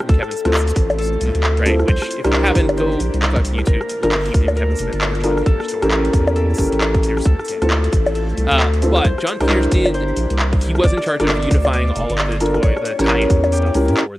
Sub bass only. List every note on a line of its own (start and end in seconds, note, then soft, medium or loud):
0.09 0.19 D2 loud
0.45 0.72 D2 medium
0.76 1.17 A1 medium
1.21 1.31 C2 medium
1.35 1.84 D2 medium
1.88 1.98 C2 loud
2.24 2.51 C2 medium
2.55 2.96 G1 medium
3.00 3.10 A#1 medium
3.14 3.63 C2 medium
3.67 3.77 G1 loud
4.03 4.30 G1 medium
4.34 4.75 D2 medium
4.79 4.89 F1 medium
4.93 5.42 G1 medium
5.46 5.56 A1 loud
5.82 6.09 A1 medium
6.13 6.54 E2 medium
6.58 6.68 G1 medium
6.72 7.21 A1 medium
7.25 7.35 D2 loud
7.62 7.89 D2 medium
7.93 8.33 A1 medium
8.37 8.47 C2 medium
8.51 9.00 D2 medium
9.05 9.14 C2 loud
9.41 9.68 C2 medium
9.72 10.12 G1 medium
10.16 10.26 A#1 medium
10.30 10.80 C2 medium
10.84 10.93 G1 loud
11.20 11.47 G1 medium
11.51 11.92 D2 medium
11.96 12.05 F1 medium
12.09 12.59 G1 medium
12.63 12.72 A1 loud
12.99 13.26 A1 medium
13.30 13.71 E2 medium
13.75 13.90 C#2 loud
13.89 13.95 A2 loud